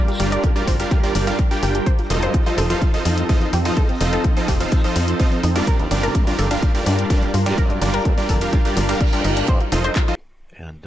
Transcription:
Already playing: G3 D4 F4 G4 A#4 D5
0.08 G4, closed hi-hat
0.20 G1 G3 D4 F4 G4 A#4 D5, open hi-hat
0.32 D5, closed hi-hat
0.44 G4, kick, closed hi-hat
0.56 G3 D4 F4 G4 A#4 D5, closed hi-hat
0.67 G1 C5, kick, open hi-hat
0.80 G3 D4 F4 G4 A#4 F5, closed hi-hat
0.91 G4, kick, closed hi-hat
1.03 G3 D4 F4 G4 A#4 D5, closed hi-hat
1.15 G1 G4, open hi-hat
1.27 G3 D4 F4 G4 A#4 F5, closed hi-hat
1.39 G4, kick, closed hi-hat
1.51 G3 D4 F4 G4 A#4 G5, closed hi-hat
1.63 G1 G4, open hi-hat
1.75 G4, closed hi-hat
1.86 F3 C4 D#4 A4 C5, kick, closed hi-hat
1.99 F4, closed hi-hat
2.10 F1 F3 D#4 F4 A4 C5 D#5, open hi-hat
2.23 C5, closed hi-hat
2.34 F4, kick, closed hi-hat
2.46 F3 D#4 F4 A4 C5 D#5, closed hi-hat
2.58 F1 A4, open hi-hat
2.70 F3 D#4 F4 A4 C5 F5, closed hi-hat
2.82 F4, kick, closed hi-hat
2.94 F3 D#4 F4 A4 C5 D#5, closed hi-hat
3.05 F2 F4, open hi-hat
3.18 closed hi-hat
3.29 F3 D#4 F4 A4 C5 D#5, kick, closed hi-hat
3.42 F4, closed hi-hat
3.53 F2 G4, open hi-hat
3.65 F3 D#4 F4 A4 C5 D#5, closed hi-hat
3.77 A4, kick, closed hi-hat
3.89 C4, closed hi-hat
4.01 F1 F3 C4 D#4 F4 A4 C5 D#5, open hi-hat
4.13 A4, closed hi-hat
4.24 C4, kick, closed hi-hat
4.37 F3 C4 D#4 F4 A4 C5 D#5, closed hi-hat
4.48 F1 G4, kick, open hi-hat
4.60 F3 C4 D#4 F4 A4 C5 F5, closed hi-hat
4.72 C4, kick, closed hi-hat
4.84 F3 D#4 F4 A4 C5 D#5, closed hi-hat
4.96 F2 C4, open hi-hat
5.08 closed hi-hat
5.20 F3 C4 D#4 F4 A4 C5 D#5, kick, closed hi-hat
5.32 C4, closed hi-hat
5.43 F2 D#4, open hi-hat
5.56 G3 C4 D4 F4 G4 A#4 D5, closed hi-hat
5.67 G3 D4 F4 A#4, kick, closed hi-hat
5.79 D4, closed hi-hat
5.91 G1 G3 D4 F4 G4 A#4 D5, open hi-hat
6.03 A#4, closed hi-hat
6.15 D4, kick, closed hi-hat
6.27 G3 D4 F4 G4 A#4 D5, closed hi-hat
6.39 G1 A4, open hi-hat
6.51 G3 D4 F4 G4 A#4 F5, closed hi-hat
6.62 D4, kick, closed hi-hat
6.75 G3 D4 F4 G4 A#4 D5, closed hi-hat
6.86 G2 D4, open hi-hat
6.99 closed hi-hat
7.10 G3 D4 F4 G4 A#4 D5, kick, closed hi-hat
7.22 D4, closed hi-hat
7.34 G2 F4, open hi-hat
7.46 G3 D4 F4 G4 A#4 D5, closed hi-hat
7.58 A#4, kick, closed hi-hat
7.70 D4, closed hi-hat
7.82 G1 G3 D4 F4 G4 A#4 D5, open hi-hat
7.94 A#4, closed hi-hat
8.05 D4, kick, closed hi-hat
8.18 G3 D4 F4 G4 A#4 D5, closed hi-hat
8.29 G1 A4, kick, open hi-hat
8.41 G3 D4 F4 G4 A#4 F5, closed hi-hat
8.53 D4, kick, closed hi-hat, reverse cymbal
8.65 G3 D4 F4 G4 A#4 D5, closed hi-hat
8.77 G1 D4, open hi-hat
8.89 G3 D4 F4 G4 A#4 F5, closed hi-hat
9.01 D4, kick, closed hi-hat
9.13 G3 D4 F4 G4 A#4 G5, closed hi-hat
9.24 G1 D#4, open hi-hat
9.37 D4, closed hi-hat
9.48 F3 C4 D#4 A4 C5, kick, closed hi-hat
9.60 F4, closed hi-hat
9.72 F1 F3 D#4 F4 A4 C5 D#5, open hi-hat
9.84 C5, closed hi-hat
9.95 F4, kick, clap, closed hi-hat
10.08 F3 D#4 F4 A4 C5 D#5, closed hi-hat

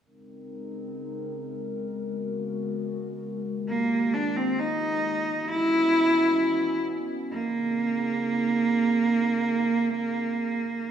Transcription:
0.05 C#3 G#3 C4 D#4 A#4
1.87 C#3 B3 F#4
3.46 D#3 A#3 F4 G4
3.68 A#3
4.14 D4
4.37 C4
4.59 D#4
5.27 E3 B3 C#4 F#4 D#5
5.50 E4
7.32 C#3 A#3 C4 D#4 G#4

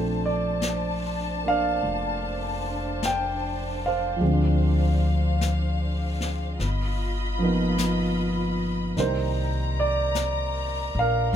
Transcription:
Already playing: A#1 F3 A3 C4 D4 A4 C5 A5
0.26 D5
0.62 brush sweep, snare, hi-hat pedal
1.43 A#3 D4
1.48 D5 F5
1.83 F1, brush sweep
3.03 G5, brush sweep, snare, hi-hat pedal
3.86 C5 F5
4.16 F3
4.21 D2 G#3 C4 F5, brush sweep
4.28 D4
5.41 brush sweep, snare, hi-hat pedal
6.20 snare
6.59 G1 F4 D#5 B5, brush sweep, snare
7.39 F3 A#3 B3
7.44 D#4
7.78 brush sweep, snare, hi-hat pedal
8.96 C2 D#3 G3 A#3 D#4 A#4 C5 A#5, brush sweep, snare
9.01 D#4
9.80 D5
10.15 brush sweep, snare, hi-hat pedal
10.95 A#1
10.99 A#4 F5

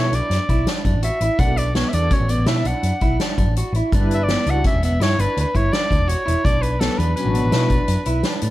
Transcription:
Already playing: E4
0.00 C#5
0.12 B1 D4 D5, closed hi-hat
0.30 F#2, snare, closed hi-hat
0.49 B1 E4, kick, closed hi-hat
0.67 D4, snare, closed hi-hat
0.85 F#2 D4, kick, closed hi-hat
0.94 A1
1.03 F#4 E5, closed hi-hat
1.21 A1 E4, closed hi-hat
1.38 B1 B3 D4 F#4 A4 D5 F#5, kick, closed hi-hat
1.57 D5, closed hi-hat
1.75 B3 C#5, snare, closed hi-hat
1.89 E5
1.93 E2 B3 D4 F#4 A4 D5, closed hi-hat
2.11 C#4 C#5, kick, closed hi-hat
2.20 A1
2.28 B3 D5, closed hi-hat
2.38 A1
2.46 B2 E4 E5, snare, closed hi-hat
2.64 B1 D4 F#5, closed hi-hat
2.83 F#2, closed hi-hat
3.01 B1 E4, kick, closed hi-hat
3.20 D4, snare, closed hi-hat
3.38 F#2 D4, kick, closed hi-hat
3.47 A1
3.56 F#4, closed hi-hat
3.73 A1 E4, closed hi-hat
3.92 G1 G3 D4 E4 B4, kick, closed hi-hat
4.11 E5, closed hi-hat
4.23 D5
4.28 B3, snare, closed hi-hat
4.45 C#2 G3 D4 E4 F#4, closed hi-hat
4.50 F#5
4.64 C#4 E5, kick, closed hi-hat
4.74 E1
4.83 B3 E5, closed hi-hat
4.91 E1
5.00 G2 E4 C#5, snare, closed hi-hat
5.18 G1 D4 B4, closed hi-hat
5.37 D2 B4, closed hi-hat
5.54 G1 E4 C#5, kick, closed hi-hat
5.73 D4 D5, snare, closed hi-hat
5.90 D2 D4, kick, closed hi-hat
6.00 E1
6.08 F#4 C#5, closed hi-hat
6.26 E1 E4, closed hi-hat
6.44 B1 D4 D5, kick, closed hi-hat
6.62 B4, closed hi-hat
6.80 B2 F#3 B3 D4 A4 B4, snare, closed hi-hat
6.98 E2 D4 B4, closed hi-hat
7.15 B2 F#3 C#4 D4 F#4 B4, closed hi-hat
7.25 A1
7.34 B3, closed hi-hat
7.44 A1
7.52 B2 E4, snare, closed hi-hat
7.70 B1 D4, kick, closed hi-hat
7.88 F#2, closed hi-hat
8.05 B1 E4, closed hi-hat
8.23 D4, snare, closed hi-hat
8.41 A2 D4, closed hi-hat

